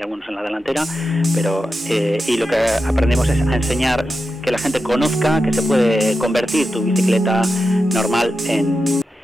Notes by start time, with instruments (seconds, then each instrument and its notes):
0.53 analog synth pad E3 C#4 G#4
0.77 open hi-hat
1.24 open hi-hat
1.72 open hi-hat
2.20 open hi-hat
2.43 analog synth pad C2 D#3 C4
2.67 open hi-hat
3.15 open hi-hat
3.63 open hi-hat
4.10 open hi-hat
4.34 analog synth pad D#3 A3 F#4
4.58 open hi-hat
5.05 open hi-hat
5.53 open hi-hat
6.01 open hi-hat
6.24 analog synth pad F#3 G#4
6.48 open hi-hat
6.96 open hi-hat
7.43 open hi-hat
7.91 open hi-hat
8.15 analog synth pad E3 C#4
8.39 open hi-hat
8.86 open hi-hat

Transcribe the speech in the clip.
algunos en la delantera, pero y lo que aprendemos es a enseñar que la gente conozca que se puede convertir tu bicicleta normal en,